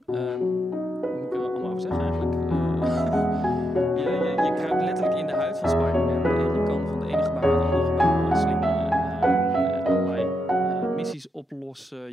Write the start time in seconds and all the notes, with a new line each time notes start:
0.08 B2
0.40 F#3
0.72 D#4
1.03 B4
1.32 F#4
1.61 F#3
1.91 E2
2.21 B2
2.51 E3
2.81 B3 D#5
2.97 E5
3.13 G#3 F#5
3.44 B2 G#5
3.75 B2 F#4 C#5
4.06 F#3 B4
4.11 C#5
4.21 B4
4.38 D#4 G#5
4.71 F#3 F#5
5.02 D#5
5.33 D#5
5.64 E2 G#4 E5
5.94 B2 C#5
6.24 E3 G#4 B4
6.55 G#3
7.13 D#5
7.42 E2 G#4 C#5
7.72 B2 C#5
8.00 E3 G#5
8.31 G#3 F#5
8.63 E5
8.92 G#5
9.22 F#2 B4 F#5
9.54 C#3 E5
9.86 F#2 A#4 D#5
10.17 C#3 C#5
10.49 F#3 F#5
10.82 A#3